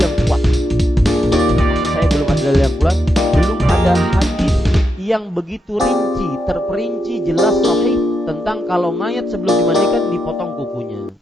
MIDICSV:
0, 0, Header, 1, 6, 480
1, 0, Start_track
1, 0, Tempo, 526316
1, 1446, Time_signature, 4, 2, 24, 8
1, 10114, End_track
2, 0, Start_track
2, 0, Title_t, "Horn section"
2, 0, Program_c, 0, 61
2, 1202, Note_on_c, 0, 63, 81
2, 1203, Note_on_c, 0, 65, 67
2, 1206, Note_on_c, 0, 67, 69
2, 1207, Note_on_c, 0, 74, 88
2, 1402, Note_off_c, 0, 63, 0
2, 1403, Note_off_c, 0, 65, 0
2, 1404, Note_off_c, 0, 67, 0
2, 1405, Note_off_c, 0, 74, 0
2, 1442, Note_on_c, 0, 63, 98
2, 1444, Note_on_c, 0, 65, 86
2, 1446, Note_on_c, 0, 67, 90
2, 1448, Note_on_c, 0, 74, 98
2, 1643, Note_off_c, 0, 63, 0
2, 1643, Note_off_c, 0, 65, 0
2, 1645, Note_off_c, 0, 67, 0
2, 1645, Note_off_c, 0, 74, 0
2, 1683, Note_on_c, 0, 63, 77
2, 1685, Note_on_c, 0, 65, 68
2, 1687, Note_on_c, 0, 67, 70
2, 1688, Note_on_c, 0, 74, 84
2, 1883, Note_off_c, 0, 63, 0
2, 1884, Note_off_c, 0, 65, 0
2, 1885, Note_off_c, 0, 67, 0
2, 1886, Note_off_c, 0, 74, 0
2, 3042, Note_on_c, 0, 63, 76
2, 3043, Note_on_c, 0, 65, 71
2, 3045, Note_on_c, 0, 67, 71
2, 3047, Note_on_c, 0, 74, 84
2, 3202, Note_off_c, 0, 63, 0
2, 3203, Note_off_c, 0, 65, 0
2, 3204, Note_off_c, 0, 67, 0
2, 3205, Note_off_c, 0, 74, 0
2, 3282, Note_on_c, 0, 63, 83
2, 3283, Note_on_c, 0, 65, 76
2, 3284, Note_on_c, 0, 67, 75
2, 3286, Note_on_c, 0, 74, 88
2, 3352, Note_off_c, 0, 63, 0
2, 3353, Note_off_c, 0, 67, 0
2, 3363, Note_on_c, 0, 63, 97
2, 3364, Note_on_c, 0, 67, 85
2, 3366, Note_on_c, 0, 68, 93
2, 3368, Note_on_c, 0, 70, 113
2, 3443, Note_off_c, 0, 65, 0
2, 3445, Note_off_c, 0, 74, 0
2, 3563, Note_off_c, 0, 63, 0
2, 3563, Note_off_c, 0, 67, 0
2, 3564, Note_off_c, 0, 68, 0
2, 3566, Note_off_c, 0, 70, 0
2, 3602, Note_on_c, 0, 63, 78
2, 3603, Note_on_c, 0, 67, 74
2, 3605, Note_on_c, 0, 68, 69
2, 3607, Note_on_c, 0, 70, 83
2, 3802, Note_off_c, 0, 63, 0
2, 3803, Note_off_c, 0, 67, 0
2, 3804, Note_off_c, 0, 68, 0
2, 3805, Note_off_c, 0, 70, 0
2, 10114, End_track
3, 0, Start_track
3, 0, Title_t, "FM electric piano"
3, 0, Program_c, 1, 5
3, 0, Control_c, 1, 64, 127
3, 0, Note_on_c, 1, 58, 87
3, 0, Note_on_c, 1, 62, 85
3, 0, Note_on_c, 1, 65, 87
3, 0, Note_on_c, 1, 68, 87
3, 0, Note_on_c, 1, 74, 99
3, 962, Note_off_c, 1, 58, 0
3, 962, Note_on_c, 1, 58, 78
3, 965, Note_off_c, 1, 62, 0
3, 965, Note_on_c, 1, 62, 81
3, 968, Note_off_c, 1, 65, 0
3, 968, Note_on_c, 1, 65, 72
3, 970, Note_off_c, 1, 68, 0
3, 970, Note_on_c, 1, 68, 78
3, 973, Note_off_c, 1, 74, 0
3, 973, Note_on_c, 1, 74, 99
3, 1191, Note_off_c, 1, 58, 0
3, 1196, Note_off_c, 1, 65, 0
3, 1202, Note_on_c, 1, 58, 88
3, 1205, Note_off_c, 1, 62, 0
3, 1205, Note_on_c, 1, 63, 83
3, 1207, Note_on_c, 1, 65, 80
3, 1208, Note_off_c, 1, 68, 0
3, 1210, Note_off_c, 1, 74, 0
3, 1210, Note_on_c, 1, 67, 83
3, 1213, Note_on_c, 1, 73, 85
3, 1218, Control_c, 1, 64, 0
3, 1270, Note_on_c, 1, 74, 99
3, 1286, Note_off_c, 1, 73, 0
3, 1374, Control_c, 1, 64, 127
3, 1987, Note_off_c, 1, 58, 0
3, 1989, Note_off_c, 1, 63, 0
3, 1990, Note_off_c, 1, 65, 0
3, 1992, Note_off_c, 1, 67, 0
3, 2022, Note_off_c, 1, 74, 0
3, 2882, Note_on_c, 1, 58, 79
3, 2885, Note_on_c, 1, 63, 78
3, 2887, Note_on_c, 1, 65, 78
3, 2891, Note_on_c, 1, 67, 75
3, 2893, Note_on_c, 1, 74, 92
3, 3286, Note_off_c, 1, 58, 0
3, 3288, Note_off_c, 1, 63, 0
3, 3289, Note_off_c, 1, 65, 0
3, 3291, Note_off_c, 1, 67, 0
3, 3292, Note_off_c, 1, 74, 0
3, 3362, Note_on_c, 1, 58, 95
3, 3367, Note_on_c, 1, 65, 86
3, 3368, Note_on_c, 1, 67, 88
3, 3371, Note_on_c, 1, 68, 84
3, 3374, Note_on_c, 1, 75, 105
3, 3379, Control_c, 1, 64, 0
3, 3526, Control_c, 1, 64, 127
3, 4100, Note_off_c, 1, 58, 0
3, 4102, Note_off_c, 1, 65, 0
3, 4103, Note_off_c, 1, 67, 0
3, 4104, Note_off_c, 1, 68, 0
3, 4105, Note_off_c, 1, 75, 0
3, 4336, Control_c, 1, 64, 0
3, 5285, Note_on_c, 1, 60, 88
3, 5288, Note_on_c, 1, 65, 85
3, 5290, Note_on_c, 1, 67, 80
3, 5294, Note_on_c, 1, 68, 82
3, 5296, Note_on_c, 1, 74, 104
3, 5439, Control_c, 1, 64, 127
3, 6021, Note_off_c, 1, 60, 0
3, 6022, Note_off_c, 1, 65, 0
3, 6023, Note_off_c, 1, 67, 0
3, 6025, Note_off_c, 1, 68, 0
3, 6027, Note_off_c, 1, 74, 0
3, 6725, Note_on_c, 1, 60, 83
3, 6728, Note_on_c, 1, 65, 81
3, 6730, Note_on_c, 1, 67, 81
3, 6733, Note_on_c, 1, 68, 75
3, 6736, Note_on_c, 1, 74, 93
3, 6959, Note_off_c, 1, 65, 0
3, 6961, Note_off_c, 1, 68, 0
3, 6962, Note_on_c, 1, 58, 100
3, 6964, Note_off_c, 1, 74, 0
3, 6965, Note_off_c, 1, 60, 0
3, 6966, Note_on_c, 1, 62, 85
3, 6968, Note_off_c, 1, 67, 0
3, 6970, Note_on_c, 1, 65, 86
3, 6972, Note_on_c, 1, 68, 83
3, 6975, Note_on_c, 1, 74, 95
3, 6977, Control_c, 1, 64, 0
3, 7119, Control_c, 1, 64, 127
3, 7748, Note_off_c, 1, 58, 0
3, 7750, Note_off_c, 1, 62, 0
3, 7751, Note_off_c, 1, 65, 0
3, 7753, Note_off_c, 1, 68, 0
3, 7754, Note_off_c, 1, 74, 0
3, 8643, Note_on_c, 1, 58, 86
3, 8646, Note_on_c, 1, 62, 74
3, 8648, Note_on_c, 1, 65, 81
3, 8652, Note_on_c, 1, 68, 84
3, 8653, Note_on_c, 1, 74, 97
3, 8874, Note_off_c, 1, 58, 0
3, 8879, Note_off_c, 1, 65, 0
3, 8885, Note_on_c, 1, 58, 94
3, 8886, Note_off_c, 1, 62, 0
3, 8886, Note_off_c, 1, 74, 0
3, 8887, Note_on_c, 1, 63, 88
3, 8889, Note_off_c, 1, 68, 0
3, 8890, Note_on_c, 1, 65, 88
3, 8893, Note_on_c, 1, 67, 83
3, 8896, Control_c, 1, 64, 0
3, 8897, Note_on_c, 1, 74, 100
3, 9071, Control_c, 1, 64, 127
3, 9669, Note_off_c, 1, 58, 0
3, 9670, Note_off_c, 1, 63, 0
3, 9671, Note_off_c, 1, 65, 0
3, 9673, Note_off_c, 1, 67, 0
3, 9675, Note_off_c, 1, 74, 0
3, 10114, End_track
4, 0, Start_track
4, 0, Title_t, "Upright bass"
4, 0, Program_c, 2, 32
4, 165, Note_on_c, 2, 46, 94
4, 229, Note_off_c, 2, 46, 0
4, 404, Note_on_c, 2, 34, 90
4, 468, Note_off_c, 2, 34, 0
4, 644, Note_on_c, 2, 34, 87
4, 708, Note_off_c, 2, 34, 0
4, 885, Note_on_c, 2, 32, 96
4, 949, Note_off_c, 2, 32, 0
4, 1123, Note_on_c, 2, 34, 88
4, 1188, Note_off_c, 2, 34, 0
4, 1205, Note_on_c, 2, 39, 98
4, 1331, Note_off_c, 2, 39, 0
4, 1364, Note_on_c, 2, 34, 93
4, 1429, Note_off_c, 2, 34, 0
4, 1443, Note_on_c, 2, 39, 100
4, 1760, Note_off_c, 2, 39, 0
4, 2083, Note_on_c, 2, 51, 103
4, 2148, Note_off_c, 2, 51, 0
4, 2324, Note_on_c, 2, 39, 95
4, 2388, Note_off_c, 2, 39, 0
4, 2565, Note_on_c, 2, 39, 94
4, 2755, Note_off_c, 2, 39, 0
4, 3042, Note_on_c, 2, 38, 89
4, 3107, Note_off_c, 2, 38, 0
4, 3284, Note_on_c, 2, 36, 100
4, 3348, Note_off_c, 2, 36, 0
4, 3363, Note_on_c, 2, 41, 109
4, 3680, Note_off_c, 2, 41, 0
4, 4004, Note_on_c, 2, 53, 87
4, 4069, Note_off_c, 2, 53, 0
4, 4244, Note_on_c, 2, 41, 88
4, 4308, Note_off_c, 2, 41, 0
4, 10114, End_track
5, 0, Start_track
5, 0, Title_t, "Muted upright bass strokes"
5, 7, Note_on_c, 9, 29, 52
5, 98, Note_off_c, 9, 29, 0
5, 485, Note_on_c, 9, 29, 51
5, 577, Note_off_c, 9, 29, 0
5, 1926, Note_on_c, 9, 29, 55
5, 2018, Note_off_c, 9, 29, 0
5, 2406, Note_on_c, 9, 29, 50
5, 2497, Note_off_c, 9, 29, 0
5, 2887, Note_on_c, 9, 29, 53
5, 2978, Note_off_c, 9, 29, 0
5, 3846, Note_on_c, 9, 29, 55
5, 3937, Note_off_c, 9, 29, 0
5, 10114, End_track
6, 0, Start_track
6, 0, Title_t, "Drums"
6, 5, Note_on_c, 9, 38, 120
6, 5, Note_on_c, 9, 42, 82
6, 6, Note_on_c, 9, 54, 91
6, 96, Note_off_c, 9, 38, 0
6, 96, Note_off_c, 9, 42, 0
6, 97, Note_off_c, 9, 54, 0
6, 163, Note_on_c, 9, 38, 65
6, 165, Note_on_c, 9, 42, 56
6, 244, Note_on_c, 9, 54, 66
6, 245, Note_on_c, 9, 36, 95
6, 245, Note_on_c, 9, 46, 75
6, 254, Note_off_c, 9, 38, 0
6, 256, Note_off_c, 9, 42, 0
6, 336, Note_off_c, 9, 36, 0
6, 336, Note_off_c, 9, 46, 0
6, 336, Note_off_c, 9, 54, 0
6, 404, Note_on_c, 9, 36, 90
6, 404, Note_on_c, 9, 42, 54
6, 405, Note_on_c, 9, 38, 70
6, 486, Note_off_c, 9, 42, 0
6, 486, Note_on_c, 9, 42, 73
6, 487, Note_on_c, 9, 54, 69
6, 495, Note_off_c, 9, 36, 0
6, 496, Note_off_c, 9, 38, 0
6, 577, Note_off_c, 9, 42, 0
6, 578, Note_off_c, 9, 54, 0
6, 641, Note_on_c, 9, 42, 57
6, 726, Note_off_c, 9, 42, 0
6, 726, Note_on_c, 9, 36, 93
6, 726, Note_on_c, 9, 42, 82
6, 726, Note_on_c, 9, 54, 71
6, 817, Note_off_c, 9, 36, 0
6, 817, Note_off_c, 9, 42, 0
6, 817, Note_off_c, 9, 54, 0
6, 884, Note_on_c, 9, 42, 49
6, 885, Note_on_c, 9, 36, 89
6, 963, Note_off_c, 9, 42, 0
6, 963, Note_on_c, 9, 42, 87
6, 964, Note_on_c, 9, 54, 95
6, 965, Note_on_c, 9, 38, 111
6, 976, Note_off_c, 9, 36, 0
6, 1054, Note_off_c, 9, 42, 0
6, 1055, Note_off_c, 9, 54, 0
6, 1056, Note_off_c, 9, 38, 0
6, 1122, Note_on_c, 9, 42, 60
6, 1205, Note_off_c, 9, 42, 0
6, 1205, Note_on_c, 9, 42, 76
6, 1205, Note_on_c, 9, 54, 69
6, 1296, Note_off_c, 9, 42, 0
6, 1296, Note_off_c, 9, 54, 0
6, 1361, Note_on_c, 9, 42, 62
6, 1444, Note_off_c, 9, 42, 0
6, 1444, Note_on_c, 9, 36, 123
6, 1444, Note_on_c, 9, 42, 68
6, 1535, Note_off_c, 9, 36, 0
6, 1535, Note_off_c, 9, 42, 0
6, 1604, Note_on_c, 9, 42, 56
6, 1684, Note_on_c, 9, 54, 78
6, 1686, Note_off_c, 9, 42, 0
6, 1686, Note_on_c, 9, 42, 90
6, 1775, Note_off_c, 9, 54, 0
6, 1777, Note_off_c, 9, 42, 0
6, 1842, Note_on_c, 9, 42, 53
6, 1846, Note_on_c, 9, 36, 108
6, 1923, Note_on_c, 9, 38, 117
6, 1924, Note_off_c, 9, 42, 0
6, 1924, Note_on_c, 9, 42, 85
6, 1924, Note_on_c, 9, 54, 87
6, 1937, Note_off_c, 9, 36, 0
6, 2015, Note_off_c, 9, 38, 0
6, 2015, Note_off_c, 9, 42, 0
6, 2016, Note_off_c, 9, 54, 0
6, 2081, Note_on_c, 9, 38, 68
6, 2083, Note_on_c, 9, 42, 57
6, 2162, Note_on_c, 9, 46, 74
6, 2162, Note_on_c, 9, 54, 72
6, 2172, Note_off_c, 9, 38, 0
6, 2174, Note_off_c, 9, 42, 0
6, 2253, Note_off_c, 9, 46, 0
6, 2253, Note_off_c, 9, 54, 0
6, 2322, Note_on_c, 9, 42, 54
6, 2323, Note_on_c, 9, 36, 98
6, 2323, Note_on_c, 9, 38, 75
6, 2405, Note_off_c, 9, 42, 0
6, 2405, Note_on_c, 9, 42, 74
6, 2405, Note_on_c, 9, 54, 77
6, 2414, Note_off_c, 9, 38, 0
6, 2415, Note_off_c, 9, 36, 0
6, 2496, Note_off_c, 9, 42, 0
6, 2496, Note_off_c, 9, 54, 0
6, 2560, Note_on_c, 9, 42, 57
6, 2644, Note_off_c, 9, 42, 0
6, 2644, Note_on_c, 9, 42, 73
6, 2644, Note_on_c, 9, 54, 77
6, 2735, Note_off_c, 9, 42, 0
6, 2736, Note_off_c, 9, 54, 0
6, 2804, Note_on_c, 9, 36, 88
6, 2804, Note_on_c, 9, 42, 50
6, 2882, Note_off_c, 9, 42, 0
6, 2882, Note_on_c, 9, 42, 79
6, 2883, Note_on_c, 9, 54, 101
6, 2884, Note_on_c, 9, 38, 107
6, 2896, Note_off_c, 9, 36, 0
6, 2973, Note_off_c, 9, 42, 0
6, 2974, Note_off_c, 9, 54, 0
6, 2975, Note_off_c, 9, 38, 0
6, 3041, Note_on_c, 9, 36, 106
6, 3042, Note_on_c, 9, 42, 62
6, 3125, Note_off_c, 9, 42, 0
6, 3125, Note_on_c, 9, 42, 77
6, 3125, Note_on_c, 9, 54, 69
6, 3133, Note_off_c, 9, 36, 0
6, 3216, Note_off_c, 9, 42, 0
6, 3216, Note_off_c, 9, 54, 0
6, 3282, Note_on_c, 9, 42, 61
6, 3363, Note_off_c, 9, 42, 0
6, 3363, Note_on_c, 9, 42, 68
6, 3364, Note_on_c, 9, 36, 125
6, 3454, Note_off_c, 9, 42, 0
6, 3455, Note_off_c, 9, 36, 0
6, 3523, Note_on_c, 9, 42, 56
6, 3603, Note_on_c, 9, 54, 68
6, 3605, Note_off_c, 9, 42, 0
6, 3605, Note_on_c, 9, 42, 82
6, 3694, Note_off_c, 9, 54, 0
6, 3696, Note_off_c, 9, 42, 0
6, 3763, Note_on_c, 9, 42, 61
6, 3766, Note_on_c, 9, 36, 108
6, 3844, Note_on_c, 9, 38, 108
6, 3845, Note_off_c, 9, 42, 0
6, 3845, Note_on_c, 9, 42, 89
6, 3845, Note_on_c, 9, 54, 94
6, 3857, Note_off_c, 9, 36, 0
6, 3936, Note_off_c, 9, 38, 0
6, 3936, Note_off_c, 9, 42, 0
6, 3937, Note_off_c, 9, 54, 0
6, 4002, Note_on_c, 9, 38, 64
6, 4004, Note_on_c, 9, 42, 56
6, 4083, Note_on_c, 9, 46, 78
6, 4083, Note_on_c, 9, 54, 71
6, 4084, Note_on_c, 9, 36, 88
6, 4093, Note_off_c, 9, 38, 0
6, 4095, Note_off_c, 9, 42, 0
6, 4174, Note_off_c, 9, 54, 0
6, 4175, Note_off_c, 9, 36, 0
6, 4175, Note_off_c, 9, 46, 0
6, 4244, Note_on_c, 9, 36, 100
6, 4244, Note_on_c, 9, 42, 58
6, 4245, Note_on_c, 9, 38, 72
6, 4325, Note_off_c, 9, 36, 0
6, 4325, Note_off_c, 9, 38, 0
6, 4325, Note_on_c, 9, 36, 109
6, 4325, Note_on_c, 9, 38, 88
6, 4335, Note_off_c, 9, 42, 0
6, 4416, Note_off_c, 9, 36, 0
6, 4416, Note_off_c, 9, 38, 0
6, 10114, End_track
0, 0, End_of_file